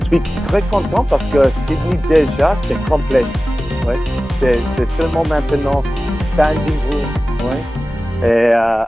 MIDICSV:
0, 0, Header, 1, 8, 480
1, 0, Start_track
1, 0, Tempo, 476190
1, 13, Time_signature, 4, 2, 24, 8
1, 8360, End_track
2, 0, Start_track
2, 0, Title_t, "String section"
2, 0, Program_c, 0, 48
2, 0, Note_on_c, 0, 62, 83
2, 0, Note_on_c, 0, 70, 86
2, 0, Note_on_c, 0, 79, 83
2, 13, Note_on_c, 0, 65, 79
2, 74, Note_on_c, 0, 68, 66
2, 252, Note_on_c, 0, 72, 89
2, 781, Note_off_c, 0, 62, 0
2, 781, Note_off_c, 0, 70, 0
2, 1963, Note_on_c, 0, 70, 70
2, 2557, Note_off_c, 0, 68, 0
2, 2702, Note_off_c, 0, 79, 0
2, 2720, Note_on_c, 0, 82, 84
2, 3853, Note_on_c, 0, 63, 86
2, 4039, Note_on_c, 0, 67, 88
2, 4567, Note_off_c, 0, 82, 0
2, 4615, Note_on_c, 0, 79, 81
2, 4622, Note_off_c, 0, 65, 0
2, 4622, Note_off_c, 0, 70, 0
2, 5773, Note_off_c, 0, 63, 0
2, 5773, Note_on_c, 0, 62, 80
2, 5874, Note_on_c, 0, 70, 89
2, 6541, Note_off_c, 0, 72, 0
2, 7692, Note_on_c, 0, 60, 74
2, 7693, Note_off_c, 0, 67, 0
2, 7970, Note_on_c, 0, 56, 81
2, 8252, Note_on_c, 0, 77, 72
2, 8352, Note_off_c, 0, 79, 0
2, 8360, Note_off_c, 0, 56, 0
2, 8360, Note_off_c, 0, 60, 0
2, 8360, Note_off_c, 0, 62, 0
2, 8360, Note_off_c, 0, 70, 0
2, 8360, Note_off_c, 0, 77, 0
2, 8360, End_track
3, 0, Start_track
3, 0, Title_t, "Synth arpeggio sound"
3, 0, Program_c, 1, 84
3, 12, Note_on_c, 1, 53, 76
3, 95, Note_off_c, 1, 53, 0
3, 134, Note_on_c, 1, 65, 102
3, 214, Note_off_c, 1, 65, 0
3, 374, Note_on_c, 1, 56, 99
3, 454, Note_off_c, 1, 56, 0
3, 492, Note_on_c, 1, 53, 103
3, 542, Note_off_c, 1, 53, 0
3, 614, Note_on_c, 1, 53, 98
3, 663, Note_off_c, 1, 53, 0
3, 855, Note_on_c, 1, 56, 94
3, 967, Note_off_c, 1, 56, 0
3, 972, Note_on_c, 1, 65, 85
3, 1022, Note_off_c, 1, 65, 0
3, 1213, Note_on_c, 1, 56, 99
3, 1262, Note_off_c, 1, 56, 0
3, 1335, Note_on_c, 1, 56, 106
3, 1415, Note_off_c, 1, 56, 0
3, 1575, Note_on_c, 1, 60, 74
3, 1655, Note_off_c, 1, 60, 0
3, 1693, Note_on_c, 1, 48, 101
3, 1742, Note_off_c, 1, 48, 0
3, 1933, Note_on_c, 1, 53, 78
3, 2015, Note_off_c, 1, 53, 0
3, 2055, Note_on_c, 1, 65, 103
3, 2135, Note_off_c, 1, 65, 0
3, 2295, Note_on_c, 1, 56, 94
3, 2375, Note_off_c, 1, 56, 0
3, 2413, Note_on_c, 1, 53, 102
3, 2463, Note_off_c, 1, 53, 0
3, 2535, Note_on_c, 1, 53, 98
3, 2583, Note_off_c, 1, 53, 0
3, 2775, Note_on_c, 1, 56, 98
3, 2887, Note_off_c, 1, 56, 0
3, 2893, Note_on_c, 1, 65, 86
3, 2943, Note_off_c, 1, 65, 0
3, 3133, Note_on_c, 1, 56, 98
3, 3183, Note_off_c, 1, 56, 0
3, 3255, Note_on_c, 1, 56, 108
3, 3335, Note_off_c, 1, 56, 0
3, 3496, Note_on_c, 1, 60, 79
3, 3575, Note_off_c, 1, 60, 0
3, 3613, Note_on_c, 1, 48, 103
3, 3663, Note_off_c, 1, 48, 0
3, 3853, Note_on_c, 1, 53, 80
3, 3936, Note_off_c, 1, 53, 0
3, 3975, Note_on_c, 1, 65, 101
3, 4055, Note_off_c, 1, 65, 0
3, 4215, Note_on_c, 1, 55, 94
3, 4295, Note_off_c, 1, 55, 0
3, 4333, Note_on_c, 1, 53, 102
3, 4383, Note_off_c, 1, 53, 0
3, 4455, Note_on_c, 1, 53, 97
3, 4503, Note_off_c, 1, 53, 0
3, 4695, Note_on_c, 1, 55, 99
3, 4807, Note_off_c, 1, 55, 0
3, 4813, Note_on_c, 1, 65, 82
3, 4863, Note_off_c, 1, 65, 0
3, 5053, Note_on_c, 1, 55, 96
3, 5103, Note_off_c, 1, 55, 0
3, 5175, Note_on_c, 1, 55, 108
3, 5255, Note_off_c, 1, 55, 0
3, 5415, Note_on_c, 1, 60, 76
3, 5495, Note_off_c, 1, 60, 0
3, 5533, Note_on_c, 1, 48, 100
3, 5582, Note_off_c, 1, 48, 0
3, 5773, Note_on_c, 1, 53, 76
3, 5855, Note_off_c, 1, 53, 0
3, 5895, Note_on_c, 1, 65, 103
3, 5975, Note_off_c, 1, 65, 0
3, 6134, Note_on_c, 1, 55, 99
3, 6214, Note_off_c, 1, 55, 0
3, 6252, Note_on_c, 1, 53, 101
3, 6302, Note_off_c, 1, 53, 0
3, 6374, Note_on_c, 1, 53, 103
3, 6423, Note_off_c, 1, 53, 0
3, 6614, Note_on_c, 1, 55, 96
3, 6727, Note_off_c, 1, 55, 0
3, 6733, Note_on_c, 1, 65, 81
3, 6782, Note_off_c, 1, 65, 0
3, 6972, Note_on_c, 1, 67, 76
3, 7089, Note_off_c, 1, 67, 0
3, 7095, Note_on_c, 1, 55, 85
3, 7207, Note_off_c, 1, 55, 0
3, 7335, Note_on_c, 1, 65, 77
3, 7414, Note_off_c, 1, 65, 0
3, 7453, Note_on_c, 1, 55, 100
3, 7569, Note_off_c, 1, 55, 0
3, 7575, Note_on_c, 1, 60, 76
3, 7623, Note_off_c, 1, 60, 0
3, 8360, End_track
4, 0, Start_track
4, 0, Title_t, "Analog synth pad"
4, 0, Program_c, 2, 89
4, 7692, Note_on_c, 2, 53, 71
4, 7692, Note_on_c, 2, 56, 76
4, 7692, Note_on_c, 2, 67, 88
4, 7693, Note_on_c, 2, 41, 82
4, 8360, Note_off_c, 2, 41, 0
4, 8360, Note_off_c, 2, 53, 0
4, 8360, Note_off_c, 2, 56, 0
4, 8360, Note_off_c, 2, 67, 0
4, 8360, End_track
5, 0, Start_track
5, 0, Title_t, "Synth drone"
5, 0, Program_c, 3, 95
5, 7693, Note_on_c, 3, 41, 75
5, 8360, Note_off_c, 3, 41, 0
5, 8360, End_track
6, 0, Start_track
6, 0, Title_t, "Analog synth bass"
6, 0, Program_c, 4, 38
6, 253, Note_on_c, 4, 29, 106
6, 455, Note_off_c, 4, 29, 0
6, 733, Note_on_c, 4, 29, 98
6, 935, Note_off_c, 4, 29, 0
6, 1213, Note_on_c, 4, 32, 92
6, 1415, Note_off_c, 4, 32, 0
6, 1693, Note_on_c, 4, 29, 96
6, 1795, Note_off_c, 4, 29, 0
6, 1815, Note_on_c, 4, 34, 85
6, 2016, Note_off_c, 4, 34, 0
6, 2172, Note_on_c, 4, 36, 99
6, 2375, Note_off_c, 4, 36, 0
6, 2652, Note_on_c, 4, 34, 91
6, 2855, Note_off_c, 4, 34, 0
6, 3133, Note_on_c, 4, 34, 90
6, 3335, Note_off_c, 4, 34, 0
6, 3612, Note_on_c, 4, 34, 87
6, 3715, Note_off_c, 4, 34, 0
6, 3735, Note_on_c, 4, 36, 76
6, 3936, Note_off_c, 4, 36, 0
6, 4092, Note_on_c, 4, 36, 105
6, 4295, Note_off_c, 4, 36, 0
6, 4572, Note_on_c, 4, 36, 103
6, 4775, Note_off_c, 4, 36, 0
6, 5052, Note_on_c, 4, 39, 91
6, 5255, Note_off_c, 4, 39, 0
6, 5533, Note_on_c, 4, 36, 93
6, 5635, Note_off_c, 4, 36, 0
6, 5655, Note_on_c, 4, 31, 87
6, 5855, Note_off_c, 4, 31, 0
6, 6012, Note_on_c, 4, 34, 96
6, 6215, Note_off_c, 4, 34, 0
6, 6492, Note_on_c, 4, 31, 90
6, 6695, Note_off_c, 4, 31, 0
6, 6973, Note_on_c, 4, 31, 94
6, 7175, Note_off_c, 4, 31, 0
6, 7453, Note_on_c, 4, 34, 100
6, 7555, Note_off_c, 4, 34, 0
6, 7575, Note_on_c, 4, 34, 85
6, 7674, Note_off_c, 4, 34, 0
6, 8360, End_track
7, 0, Start_track
7, 0, Title_t, "Impact"
7, 0, Program_c, 5, 103
7, 7693, Note_on_c, 5, 60, 68
7, 8360, Note_off_c, 5, 60, 0
7, 8360, End_track
8, 0, Start_track
8, 0, Title_t, "Drums"
8, 12, Note_on_c, 9, 82, 91
8, 13, Note_off_c, 9, 82, 0
8, 13, Note_on_c, 9, 36, 109
8, 13, Note_on_c, 9, 82, 51
8, 113, Note_off_c, 9, 36, 0
8, 114, Note_off_c, 9, 82, 0
8, 135, Note_on_c, 9, 64, 95
8, 135, Note_on_c, 9, 82, 53
8, 236, Note_off_c, 9, 64, 0
8, 236, Note_off_c, 9, 82, 0
8, 253, Note_on_c, 9, 46, 107
8, 253, Note_on_c, 9, 82, 70
8, 353, Note_off_c, 9, 82, 0
8, 354, Note_off_c, 9, 46, 0
8, 375, Note_on_c, 9, 42, 41
8, 375, Note_on_c, 9, 82, 51
8, 476, Note_off_c, 9, 42, 0
8, 476, Note_off_c, 9, 82, 0
8, 493, Note_on_c, 9, 36, 115
8, 493, Note_on_c, 9, 38, 116
8, 493, Note_on_c, 9, 82, 57
8, 593, Note_off_c, 9, 36, 0
8, 593, Note_off_c, 9, 38, 0
8, 594, Note_off_c, 9, 82, 0
8, 615, Note_on_c, 9, 82, 54
8, 716, Note_off_c, 9, 82, 0
8, 733, Note_on_c, 9, 46, 105
8, 733, Note_on_c, 9, 82, 64
8, 833, Note_off_c, 9, 46, 0
8, 834, Note_off_c, 9, 82, 0
8, 855, Note_on_c, 9, 64, 91
8, 855, Note_on_c, 9, 82, 49
8, 956, Note_off_c, 9, 64, 0
8, 956, Note_off_c, 9, 82, 0
8, 972, Note_on_c, 9, 82, 55
8, 973, Note_off_c, 9, 82, 0
8, 973, Note_on_c, 9, 36, 121
8, 973, Note_on_c, 9, 82, 92
8, 1074, Note_off_c, 9, 36, 0
8, 1074, Note_off_c, 9, 82, 0
8, 1095, Note_on_c, 9, 38, 52
8, 1095, Note_on_c, 9, 82, 53
8, 1195, Note_off_c, 9, 38, 0
8, 1196, Note_off_c, 9, 82, 0
8, 1212, Note_on_c, 9, 46, 109
8, 1213, Note_on_c, 9, 82, 66
8, 1313, Note_off_c, 9, 46, 0
8, 1313, Note_off_c, 9, 82, 0
8, 1335, Note_on_c, 9, 82, 53
8, 1435, Note_off_c, 9, 82, 0
8, 1453, Note_on_c, 9, 36, 116
8, 1453, Note_on_c, 9, 38, 111
8, 1453, Note_on_c, 9, 82, 87
8, 1553, Note_off_c, 9, 38, 0
8, 1553, Note_off_c, 9, 82, 0
8, 1554, Note_off_c, 9, 36, 0
8, 1574, Note_on_c, 9, 64, 97
8, 1574, Note_on_c, 9, 82, 52
8, 1675, Note_off_c, 9, 64, 0
8, 1675, Note_off_c, 9, 82, 0
8, 1692, Note_on_c, 9, 46, 107
8, 1693, Note_on_c, 9, 82, 70
8, 1793, Note_off_c, 9, 46, 0
8, 1794, Note_off_c, 9, 82, 0
8, 1815, Note_on_c, 9, 82, 56
8, 1916, Note_off_c, 9, 82, 0
8, 1933, Note_on_c, 9, 36, 110
8, 1933, Note_on_c, 9, 82, 83
8, 2034, Note_off_c, 9, 36, 0
8, 2034, Note_off_c, 9, 82, 0
8, 2055, Note_on_c, 9, 82, 55
8, 2156, Note_off_c, 9, 82, 0
8, 2172, Note_on_c, 9, 46, 107
8, 2173, Note_on_c, 9, 82, 70
8, 2273, Note_off_c, 9, 46, 0
8, 2274, Note_off_c, 9, 82, 0
8, 2295, Note_on_c, 9, 64, 91
8, 2295, Note_on_c, 9, 82, 52
8, 2396, Note_off_c, 9, 64, 0
8, 2396, Note_off_c, 9, 82, 0
8, 2413, Note_on_c, 9, 36, 107
8, 2413, Note_on_c, 9, 38, 112
8, 2413, Note_on_c, 9, 82, 87
8, 2514, Note_off_c, 9, 36, 0
8, 2514, Note_off_c, 9, 38, 0
8, 2514, Note_off_c, 9, 82, 0
8, 2535, Note_on_c, 9, 82, 54
8, 2636, Note_off_c, 9, 82, 0
8, 2653, Note_on_c, 9, 38, 45
8, 2653, Note_on_c, 9, 46, 96
8, 2653, Note_on_c, 9, 82, 61
8, 2754, Note_off_c, 9, 38, 0
8, 2754, Note_off_c, 9, 46, 0
8, 2754, Note_off_c, 9, 82, 0
8, 2775, Note_on_c, 9, 82, 52
8, 2876, Note_off_c, 9, 82, 0
8, 2893, Note_on_c, 9, 36, 116
8, 2893, Note_on_c, 9, 82, 57
8, 2994, Note_off_c, 9, 36, 0
8, 2994, Note_off_c, 9, 82, 0
8, 3016, Note_on_c, 9, 64, 91
8, 3016, Note_on_c, 9, 82, 53
8, 3117, Note_off_c, 9, 64, 0
8, 3117, Note_off_c, 9, 82, 0
8, 3133, Note_on_c, 9, 46, 103
8, 3133, Note_on_c, 9, 82, 68
8, 3234, Note_off_c, 9, 46, 0
8, 3234, Note_off_c, 9, 82, 0
8, 3255, Note_on_c, 9, 38, 42
8, 3255, Note_on_c, 9, 82, 54
8, 3356, Note_off_c, 9, 38, 0
8, 3356, Note_off_c, 9, 82, 0
8, 3373, Note_on_c, 9, 36, 119
8, 3373, Note_on_c, 9, 38, 115
8, 3373, Note_on_c, 9, 82, 55
8, 3474, Note_off_c, 9, 36, 0
8, 3474, Note_off_c, 9, 38, 0
8, 3474, Note_off_c, 9, 82, 0
8, 3495, Note_on_c, 9, 82, 55
8, 3596, Note_off_c, 9, 82, 0
8, 3612, Note_on_c, 9, 46, 102
8, 3613, Note_on_c, 9, 82, 72
8, 3713, Note_off_c, 9, 46, 0
8, 3714, Note_off_c, 9, 82, 0
8, 3735, Note_on_c, 9, 38, 53
8, 3735, Note_on_c, 9, 64, 102
8, 3735, Note_on_c, 9, 82, 56
8, 3836, Note_off_c, 9, 38, 0
8, 3836, Note_off_c, 9, 64, 0
8, 3836, Note_off_c, 9, 82, 0
8, 3853, Note_on_c, 9, 36, 105
8, 3853, Note_on_c, 9, 82, 88
8, 3954, Note_off_c, 9, 36, 0
8, 3954, Note_off_c, 9, 82, 0
8, 3975, Note_on_c, 9, 82, 59
8, 4075, Note_off_c, 9, 82, 0
8, 4092, Note_on_c, 9, 46, 99
8, 4093, Note_on_c, 9, 82, 69
8, 4193, Note_off_c, 9, 46, 0
8, 4194, Note_off_c, 9, 82, 0
8, 4214, Note_on_c, 9, 82, 54
8, 4215, Note_on_c, 9, 42, 43
8, 4315, Note_off_c, 9, 82, 0
8, 4316, Note_off_c, 9, 42, 0
8, 4332, Note_on_c, 9, 82, 59
8, 4333, Note_off_c, 9, 82, 0
8, 4333, Note_on_c, 9, 36, 104
8, 4333, Note_on_c, 9, 38, 119
8, 4333, Note_on_c, 9, 82, 90
8, 4434, Note_off_c, 9, 36, 0
8, 4434, Note_off_c, 9, 38, 0
8, 4434, Note_off_c, 9, 82, 0
8, 4454, Note_on_c, 9, 64, 100
8, 4454, Note_on_c, 9, 82, 58
8, 4555, Note_off_c, 9, 64, 0
8, 4555, Note_off_c, 9, 82, 0
8, 4572, Note_on_c, 9, 46, 101
8, 4573, Note_on_c, 9, 82, 66
8, 4673, Note_off_c, 9, 46, 0
8, 4674, Note_off_c, 9, 82, 0
8, 4695, Note_on_c, 9, 82, 55
8, 4795, Note_off_c, 9, 82, 0
8, 4812, Note_on_c, 9, 82, 56
8, 4813, Note_off_c, 9, 82, 0
8, 4813, Note_on_c, 9, 36, 111
8, 4813, Note_on_c, 9, 82, 94
8, 4914, Note_off_c, 9, 36, 0
8, 4914, Note_off_c, 9, 82, 0
8, 4935, Note_on_c, 9, 38, 51
8, 4935, Note_on_c, 9, 82, 56
8, 5036, Note_off_c, 9, 38, 0
8, 5036, Note_off_c, 9, 82, 0
8, 5052, Note_on_c, 9, 46, 106
8, 5053, Note_on_c, 9, 82, 64
8, 5153, Note_off_c, 9, 46, 0
8, 5154, Note_off_c, 9, 82, 0
8, 5175, Note_on_c, 9, 64, 95
8, 5175, Note_on_c, 9, 82, 55
8, 5276, Note_off_c, 9, 64, 0
8, 5276, Note_off_c, 9, 82, 0
8, 5293, Note_on_c, 9, 36, 115
8, 5293, Note_on_c, 9, 38, 119
8, 5293, Note_on_c, 9, 82, 92
8, 5393, Note_off_c, 9, 38, 0
8, 5393, Note_off_c, 9, 82, 0
8, 5394, Note_off_c, 9, 36, 0
8, 5415, Note_on_c, 9, 82, 59
8, 5516, Note_off_c, 9, 82, 0
8, 5532, Note_on_c, 9, 46, 97
8, 5533, Note_on_c, 9, 82, 71
8, 5633, Note_off_c, 9, 46, 0
8, 5634, Note_off_c, 9, 82, 0
8, 5655, Note_on_c, 9, 82, 59
8, 5755, Note_off_c, 9, 82, 0
8, 5773, Note_on_c, 9, 36, 113
8, 5773, Note_on_c, 9, 82, 87
8, 5874, Note_off_c, 9, 36, 0
8, 5874, Note_off_c, 9, 82, 0
8, 5895, Note_on_c, 9, 64, 92
8, 5895, Note_on_c, 9, 82, 58
8, 5996, Note_off_c, 9, 64, 0
8, 5996, Note_off_c, 9, 82, 0
8, 6013, Note_on_c, 9, 46, 101
8, 6013, Note_on_c, 9, 82, 66
8, 6113, Note_off_c, 9, 46, 0
8, 6113, Note_off_c, 9, 82, 0
8, 6135, Note_on_c, 9, 82, 58
8, 6236, Note_off_c, 9, 82, 0
8, 6253, Note_on_c, 9, 36, 117
8, 6253, Note_on_c, 9, 38, 120
8, 6253, Note_on_c, 9, 82, 88
8, 6353, Note_off_c, 9, 36, 0
8, 6354, Note_off_c, 9, 38, 0
8, 6354, Note_off_c, 9, 82, 0
8, 6375, Note_on_c, 9, 82, 60
8, 6476, Note_off_c, 9, 82, 0
8, 6493, Note_on_c, 9, 46, 97
8, 6493, Note_on_c, 9, 82, 56
8, 6594, Note_off_c, 9, 46, 0
8, 6594, Note_off_c, 9, 82, 0
8, 6615, Note_on_c, 9, 42, 40
8, 6616, Note_on_c, 9, 64, 89
8, 6616, Note_on_c, 9, 82, 55
8, 6716, Note_off_c, 9, 42, 0
8, 6716, Note_off_c, 9, 64, 0
8, 6716, Note_off_c, 9, 82, 0
8, 6733, Note_on_c, 9, 36, 119
8, 6733, Note_on_c, 9, 38, 104
8, 6733, Note_on_c, 9, 82, 59
8, 6833, Note_off_c, 9, 36, 0
8, 6834, Note_off_c, 9, 38, 0
8, 6834, Note_off_c, 9, 82, 0
8, 6855, Note_on_c, 9, 82, 58
8, 6956, Note_off_c, 9, 82, 0
8, 6973, Note_on_c, 9, 46, 109
8, 6973, Note_on_c, 9, 82, 62
8, 7074, Note_off_c, 9, 46, 0
8, 7074, Note_off_c, 9, 82, 0
8, 7095, Note_on_c, 9, 82, 60
8, 7196, Note_off_c, 9, 82, 0
8, 7213, Note_on_c, 9, 36, 112
8, 7213, Note_on_c, 9, 82, 60
8, 7313, Note_off_c, 9, 36, 0
8, 7314, Note_off_c, 9, 82, 0
8, 7335, Note_on_c, 9, 64, 91
8, 7335, Note_on_c, 9, 82, 60
8, 7436, Note_off_c, 9, 64, 0
8, 7436, Note_off_c, 9, 82, 0
8, 7453, Note_on_c, 9, 46, 97
8, 7453, Note_on_c, 9, 82, 73
8, 7554, Note_off_c, 9, 46, 0
8, 7554, Note_off_c, 9, 82, 0
8, 7575, Note_on_c, 9, 38, 59
8, 7575, Note_on_c, 9, 82, 60
8, 7676, Note_off_c, 9, 38, 0
8, 7676, Note_off_c, 9, 82, 0
8, 7815, Note_on_c, 9, 64, 88
8, 7915, Note_off_c, 9, 64, 0
8, 8360, End_track
0, 0, End_of_file